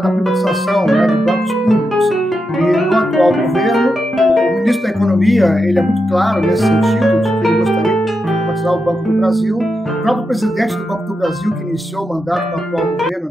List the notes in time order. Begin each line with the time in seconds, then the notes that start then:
0.03 F#3
0.26 B4
0.47 C5
0.68 D5
0.85 A3 D#5
1.09 D5
1.28 C5
1.50 B4
1.67 C3 A4
1.91 G#4
2.11 F#4
2.32 F4
2.49 D#3
2.54 D#4
2.74 F#4
2.92 F4
3.02 D3
3.13 D#4
3.30 C3 C4 E4
3.55 G4
3.74 A#4
3.96 D5
4.13 C4
4.18 E5
4.37 A#4
4.68 D5
4.94 G2
5.76 C4
6.32 D5
6.43 A4
6.58 A2 A3 A#3 E4 G4
6.83 A#4
7.02 C#5
7.25 A4
7.42 A3 A#4
7.66 G4
7.85 A4
8.07 G#4
8.24 E3 G4
9.05 A3
9.60 E4
9.85 D3 F3 F4 A4 C5
10.42 A4
10.70 F3
11.24 C5
11.51 D3
12.34 F3 D5
12.58 F4
12.78 A4
12.99 C5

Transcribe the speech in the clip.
da privatização né, de bancos públicos. E no atual governo, o, o, ministro da Economia ele é muito claro nesse sentido, de que ele gostaria de privatizar o Banco do Brasil. O próprio presidente do Banco do Brasil, que iniciou o mandato no atual governo,